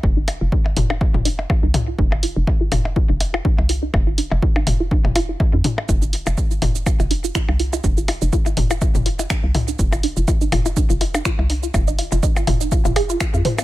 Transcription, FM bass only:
X:1
M:4/4
L:1/16
Q:"Swing 16ths" 1/4=123
K:Cm
V:1 name="FM bass" clef=bass
F,,,3 F,,, z2 F,,,3 F,,,3 z C,,3 | F,,,3 F,,, z2 F,,,3 F,,,3 z C,,3 | F,,,3 F,,, z2 F,,,3 F,,,3 z F,, z2 | F,,,3 F,,, z2 F,,,3 F,,,3 z C,,3 |
F,,,3 F,,, z2 F,,,3 F,,,3 z C,,3 | F,,,3 F,,, z2 F,,,3 F,,,3 z C,,3 | F,,,3 F,,, z2 F,,,3 F,,,3 z F,, z2 |]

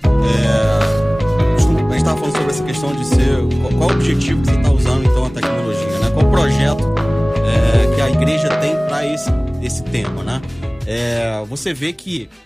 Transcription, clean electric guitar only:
X:1
M:4/4
L:1/16
Q:1/4=78
K:E
V:1 name="Clean electric guitar"
z6 z [DEF] z4 [B,FB] z3 | z6 z [CEG] z4 [CEB] z3 | z6 z [DEc] z4 [FGB] z3 | z6 z [EGc] z4 [EGc] z3 |]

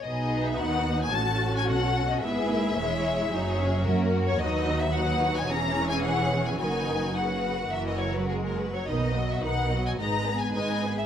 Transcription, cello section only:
X:1
M:4/4
L:1/8
Q:1/4=109
K:B
V:1 name="Cello section" clef=bass
B,,2 D,2 =A,,2 B,,2 | G,,2 E,,2 F,,2 F,2 | D,,4 E,,4 | F,,4 F,,3 z |
B,,2 B,,2 G,,2 G,,2 |]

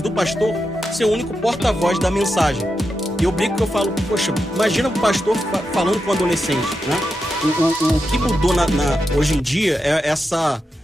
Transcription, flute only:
X:1
M:4/4
L:1/16
Q:"Swing 16ths" 1/4=153
K:G
V:1 name="Flute"
z2 e e3 z e e z6 z | z2 b d' b b a a z2 e z4 z | z2 a g e e z8 z2 | z2 b d' b b a a z2 b d' b b a a |
z2 b d' z2 b d' b d' b d' b d' b d' | z2 b d' b b a a z2 e z4 z |]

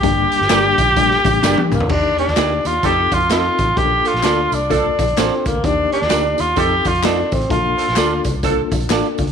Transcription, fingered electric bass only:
X:1
M:4/4
L:1/16
Q:"Swing" 1/4=128
K:Bb
V:1 name="Fingered electric bass" clef=bass
G,,,2 z G,,, G,,,2 B,,,4 A,,,2 G,,, z _D,, =D,, | E,,2 z E,, D,,2 E,,2 F,,2 F,,4 A,,,2 | B,,,2 z B,,, D,,2 C,,4 B,,,2 A,,, z _D,, =D,, | E,,2 z E,, D,,2 E,,2 F,,2 F,,4 A,,,2 |
B,,,2 z B,,, D,,2 C,,4 B,,,2 A,,, z _D,, z |]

